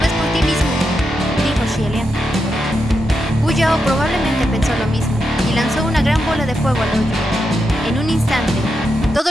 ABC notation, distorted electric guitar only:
X:1
M:4/4
L:1/8
Q:1/4=157
K:Dm
V:1 name="Distorted electric guitar" clef=bass
[A,,E,A,]2 [D,A,D] [F,,C,F,]2 [D,,A,,D,]2 [G,,D,G,] | [K:C] [D,,A,,D,] [D,,A,,] [D,,A,,] [D,,A,,D,] [D,,A,,] [D,,A,,D,] [D,,A,,] [D,,A,,] | [D,,A,,D,] [D,,A,,] [D,,A,,] [D,,A,,D,] [D,,A,,] [D,,A,,D,] [C,G,C] [C,G,] | [D,,A,,D,] [D,,A,,] [D,,A,,] [D,,A,,D,] [D,,A,,] [D,,A,,D,] [D,,A,,] [D,,A,,] |
[D,,A,,D,] [D,,A,,] [D,,A,,] [D,,A,,D,] [D,,A,,] [D,,A,,D,] [A,,E,A,] [A,,E,] | [D,,A,,D,] [D,,A,,] [D,,A,,] [D,,A,,D,] [D,,A,,] [D,,A,,D,] [D,,A,,] [D,,A,,] |]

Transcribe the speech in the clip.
ves por ti mismo? dijo Xielian. Fuyao probablemente pensó lo mismo, y lanzó una gran bola de fuego al hoyo. En un instante, todo